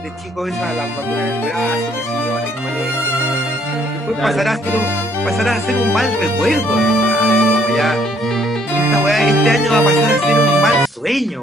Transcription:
Already playing: cello F2, viola F4, violin F5 F6
0.50 cello A#2, viola F4, violin F4 F5
0.63 violin D4
0.76 violin F4
0.89 violin D4
1.02 cello A#2, violin F4 G5, viola G4
1.16 violin D4
1.29 violin F4
1.41 violin D4 A5, viola A4
1.54 cello A#2, violin F4 A#5, viola A#4
1.67 violin D4
1.81 violin F4
1.93 violin D4 C6, viola C5
2.05 cello A#2, violin F4 D6, viola D5
2.18 violin D4
2.31 violin F4
2.44 violin D4 D#6, viola D#5
2.56 cello C3, violin C4 F6, viola F5
2.68 violin D#4
2.80 violin C4
2.94 violin D#4
3.08 cello C3, violin C4
3.20 violin D#4
3.34 violin C4
3.46 violin D#4
3.58 cello D3, violin D4
3.73 violin A#3
3.85 violin D4
3.99 violin A#3
4.12 cello D3, violin D4
4.25 violin A#3
4.39 violin D4
4.50 violin A#3
4.63 cello G2, violin D4 F5, viola F4
4.76 violin A#3
4.87 violin D4
5.00 violin A#3
5.13 cello G2, violin D4 G5, viola G4
5.26 violin A#3
5.39 violin D4
5.51 violin A#3 F5, viola F4
5.63 cello G2, violin D4 G5, viola G4
5.77 violin A#3
5.89 violin D4
6.01 violin A#3 A5, viola A4
6.14 cello G2, violin D4 A#5, viola A#4
6.26 violin A#3
6.39 violin D4
6.51 violin A#3 C6, viola C5
6.64 cello A2, violin A4 D6, viola D5
6.77 violin F#4
6.90 violin A4
7.03 violin F#4
7.16 cello A2, violin A4
7.29 violin F#4
7.41 violin A4
7.55 violin F#4
7.67 cello A#2, violin A#4
7.79 violin G4
7.92 violin A#4
8.05 violin G4
8.18 cello A#2, violin A#4
8.31 violin G4
8.43 violin A#4
8.55 violin G4
8.67 cello D3, viola F4, violin F4 F5
8.94 violin F4
9.17 cello D3, violin F4 G5, viola G4
9.43 violin F4
9.56 viola A4, violin A5
9.69 cello D3, violin F4 A#5, viola A#4
9.96 violin F4
10.08 viola C5, violin C6
10.20 cello D3, violin F4 D6, viola D5
10.47 violin F4
10.72 cello C#3, violin F4 B5, viola B4

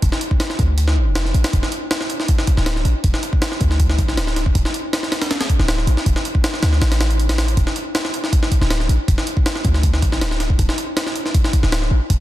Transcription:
0.02 808-style bass D1, kick, closed hi-hat
0.12 snare
0.21 closed hi-hat
0.31 kick
0.40 snare, closed hi-hat
0.50 snare
0.59 808-style bass D2, kick, closed hi-hat
0.78 closed hi-hat
0.88 snare
0.97 808-style bass A1
1.06 808-style bass F1
1.15 snare, closed hi-hat
1.25 snare
1.34 808-style bass A1, closed hi-hat
1.44 snare, closed hi-hat
1.53 808-style bass D1, kick, closed hi-hat
1.63 snare
1.72 closed hi-hat
1.91 snare, closed hi-hat
2.01 snare
2.10 closed hi-hat
2.20 snare
2.28 kick, closed hi-hat
2.38 snare
2.47 kick, closed hi-hat
2.57 808-style bass D1, snare
2.66 snare, closed hi-hat
2.76 snare
2.85 808-style bass A1, closed hi-hat
3.04 808-style bass D1, kick, closed hi-hat
3.14 snare
3.23 closed hi-hat
3.33 kick
3.42 snare, closed hi-hat
3.52 snare
3.61 808-style bass D2, kick, closed hi-hat
3.71 snare
3.80 kick, closed hi-hat
3.90 snare
3.98 808-style bass A1, kick, closed hi-hat
4.08 snare
4.17 808-style bass D1, snare, closed hi-hat
4.27 snare
4.36 snare, closed hi-hat
4.46 kick
4.55 808-style bass D1, kick, closed hi-hat
4.65 snare
4.74 closed hi-hat
4.93 snare, closed hi-hat
5.03 snare
5.12 snare, closed hi-hat
5.22 snare, closed hi-hat
5.31 snare, closed hi-hat
5.41 snare, closed hi-hat
5.50 kick, closed hi-hat
5.59 808-style bass D1, snare
5.68 snare, closed hi-hat
5.78 snare
5.87 808-style bass A1, closed hi-hat
5.97 snare
6.06 808-style bass D1, kick, closed hi-hat
6.16 snare
6.25 closed hi-hat
6.35 kick
6.44 snare, closed hi-hat
6.54 snare
6.62 808-style bass D2, snare, closed hi-hat
6.73 snare
6.81 808-style bass A1, snare, closed hi-hat
6.92 snare, closed hi-hat
7.01 snare, closed hi-hat
7.10 closed hi-hat
7.20 closed hi-hat
7.29 snare, closed hi-hat
7.38 snare, closed hi-hat
7.48 closed hi-hat
7.57 808-style bass D1, kick, closed hi-hat
7.67 snare
7.76 closed hi-hat
7.95 snare, closed hi-hat
8.05 snare
8.14 closed hi-hat
8.24 snare
8.33 kick, closed hi-hat
8.43 snare
8.52 kick, closed hi-hat
8.61 808-style bass D1, snare
8.70 snare, closed hi-hat
8.80 snare
8.89 808-style bass A1, closed hi-hat
9.08 808-style bass D1, kick, closed hi-hat
9.18 snare
9.27 closed hi-hat
9.37 kick
9.46 snare, closed hi-hat
9.56 snare
9.65 808-style bass D2, kick, closed hi-hat
9.74 snare
9.83 kick, closed hi-hat
9.94 snare
10.02 808-style bass A1, kick, closed hi-hat
10.12 snare
10.21 808-style bass D1, snare, closed hi-hat
10.31 snare
10.40 snare, closed hi-hat
10.50 kick
10.59 808-style bass D1, kick, closed hi-hat
10.69 snare
10.78 closed hi-hat
10.97 snare, closed hi-hat
11.07 snare
11.16 closed hi-hat
11.26 snare
11.34 kick, closed hi-hat
11.44 snare
11.53 kick, closed hi-hat
11.63 808-style bass D1, snare
11.72 snare, closed hi-hat
11.82 snare
11.91 808-style bass A1
12.10 808-style bass D1, kick, closed hi-hat

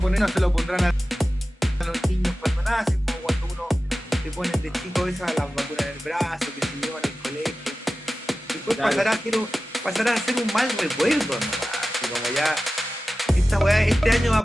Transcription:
0.16 closed hi-hat
0.28 snare
0.37 kick, closed hi-hat
0.58 snare, closed hi-hat
0.79 kick, snare, closed hi-hat
1.00 closed hi-hat
1.11 snare
1.20 kick, closed hi-hat
1.41 closed hi-hat
1.62 kick, snare, closed hi-hat
1.83 closed hi-hat
1.94 snare
2.04 kick, closed hi-hat
2.25 snare, closed hi-hat
2.46 kick, snare, closed hi-hat
2.66 closed hi-hat
2.87 kick, closed hi-hat
3.08 snare, closed hi-hat
3.29 kick, snare, closed hi-hat
3.50 closed hi-hat
3.71 kick, closed hi-hat
3.91 snare, closed hi-hat
4.12 kick, snare, closed hi-hat
4.33 closed hi-hat
4.44 snare
4.54 kick, closed hi-hat
4.75 snare, closed hi-hat
4.95 kick, snare, closed hi-hat
5.16 closed hi-hat
5.28 snare
5.37 kick, closed hi-hat
5.58 snare, closed hi-hat
5.79 kick, snare, closed hi-hat
6.00 closed hi-hat
6.20 kick, closed hi-hat
6.41 snare, closed hi-hat
6.62 kick, snare, closed hi-hat
6.83 snare, closed hi-hat
7.04 kick, snare, closed hi-hat
7.25 snare, closed hi-hat
7.45 kick, snare, closed hi-hat
7.66 snare, closed hi-hat
7.87 kick, snare, closed hi-hat
8.08 snare, open hi-hat
8.29 kick, snare, closed hi-hat
8.50 snare, closed hi-hat
8.71 kick, snare, closed hi-hat
8.91 snare, closed hi-hat
9.12 kick, snare, closed hi-hat
9.33 snare, closed hi-hat
9.54 kick, snare, closed hi-hat
9.75 snare, open hi-hat
9.95 kick, snare, closed hi-hat
10.07 snare
10.16 snare, closed hi-hat
10.28 snare
10.37 kick, snare, closed hi-hat
10.49 snare
10.58 snare, closed hi-hat
10.70 snare
10.79 kick, snare, closed hi-hat
10.90 snare
11.00 snare, closed hi-hat
11.11 snare
11.21 kick, snare, closed hi-hat
11.32 snare
11.41 snare, open hi-hat
11.53 snare
11.62 kick, snare, closed hi-hat
11.74 snare
11.83 snare, closed hi-hat
11.94 snare
12.04 kick, snare, closed hi-hat
12.15 snare
12.25 snare, closed hi-hat
12.36 snare
12.45 kick, snare, closed hi-hat
12.57 snare
12.66 snare, closed hi-hat
12.78 snare
13.08 snare
13.19 snare
13.29 analog synth bass F1, kick, closed hi-hat, crash
13.50 closed hi-hat
13.61 cross-stick
13.71 closed hi-hat
13.91 kick, snare, closed hi-hat
14.03 cross-stick
14.12 snare, closed hi-hat
14.33 closed hi-hat

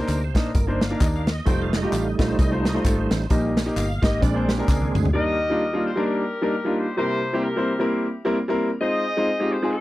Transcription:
Already playing: grand piano C3, tonewheel organ A#4
0.00 grand piano A#3 D4 D#4 C5
0.08 fingered electric bass D2, clap, closed hi-hat, tambourine
0.24 tonewheel organ C5
0.34 fingered electric bass A#1, grand piano A#3 D4 D#4 D#5, kick, snare, closed hi-hat, tambourine
0.55 fingered electric bass G1, tonewheel organ A#4, kick, closed hi-hat, tambourine
0.67 grand piano A#3 D4 D#4 C5, tonewheel organ C5
0.81 tonewheel organ F5, snare, closed hi-hat, tambourine
0.90 grand piano A#3 D4 D#4 A#4
1.01 fingered electric bass D#2, tonewheel organ D#5, kick, clap, closed hi-hat, tambourine
1.16 tonewheel organ F5
1.27 snare, closed hi-hat, tambourine
1.32 tonewheel organ D#5
1.45 fingered electric bass F1, tonewheel organ G3 A3 D#4 G5, grand piano A3 D#4 F4 C5, kick, closed hi-hat, tambourine
1.62 tonewheel organ F5
1.73 snare, clap, closed hi-hat, tambourine
1.77 tonewheel organ D#5
1.82 grand piano A3 D#4 F4 G4
1.92 fingered electric bass A1, tonewheel organ F5, clap, closed hi-hat, tambourine
2.08 tonewheel organ D#5
2.19 fingered electric bass A#1, grand piano A3 D#4 F4 D#5, kick, snare, closed hi-hat, tambourine
2.23 tonewheel organ C5
2.39 fingered electric bass C2, tonewheel organ D#5, kick, closed hi-hat, tambourine
2.51 grand piano A3 D#4 F4 C5, tonewheel organ C5
2.65 tonewheel organ D#5, snare, closed hi-hat, tambourine
2.74 grand piano A3 D#4 F4 C5
2.85 fingered electric bass G#1, tonewheel organ A4, kick, clap, closed hi-hat, tambourine
3.01 tonewheel organ C5
3.11 fingered electric bass A1, snare, closed hi-hat, tambourine
3.30 fingered electric bass A#1, grand piano A#2 A#3 D#4 G4 D#5, tonewheel organ G3 A#3 D#4, kick, closed hi-hat, tambourine
3.57 snare, clap, closed hi-hat, tambourine
3.65 grand piano A#3 D#4 G4 D#5
3.76 fingered electric bass G1, tonewheel organ F5, clap, closed hi-hat, tambourine
4.02 fingered electric bass G#1, grand piano A#3 D#4 G4 D#5, tonewheel organ D#5, kick, snare, closed hi-hat, tambourine
4.21 fingered electric bass A#1, grand piano A#2, tonewheel organ G#3 C4 D4 D5, kick, closed hi-hat, tambourine
4.34 grand piano A#3 D4 G#4 C5
4.49 tonewheel organ G4, snare, closed hi-hat, tambourine
4.58 grand piano A#3 D4 G#4 A#4
4.68 fingered electric bass C#2, tonewheel organ G#4, kick, snare, clap, tambourine
4.82 high tom
4.95 fingered electric bass D2, mid tom, tambourine
5.05 floor tom
5.13 grand piano D#3 G3 A#3 D4 D#4 A#4, horn section G4 A#4 D#5
5.50 grand piano G3 A#3 D4 D#4 F4
5.73 grand piano G3 A#3 D4 D#4 F4
5.86 horn section C5
5.96 grand piano G3 A#3 D4 D#4 A#4
6.06 horn section D4 G4 A#4
6.42 grand piano G3 A#3 D4 D#4 A#4
6.64 grand piano G3 A#3 D4 D#4 F4
6.79 horn section C5
6.97 grand piano C3 G3 A#3 C4 E4 A#4, horn section E4 G4 C5
7.33 grand piano G3 A#3 C4 E4 G4
7.43 horn section E4 G4 A#4
7.56 grand piano G3 A#3 C4 E4 C5
7.79 grand piano G3 A#3 C4 E4 A#4
8.25 grand piano G3 A#3 C4 E4 A#4
8.48 grand piano G3 A#3 C4 E4 A#4
8.81 grand piano G#3 C4 D#4 F4 C5, horn section G#4 C5 D#5
9.17 grand piano G#3 C4 D#4 F4 C5
9.40 grand piano G#3 C4 D#4 F4 G4
9.52 horn section C5
9.62 grand piano G#3 C4 D#4 F4 G#4
9.72 horn section C4 D#4 A4

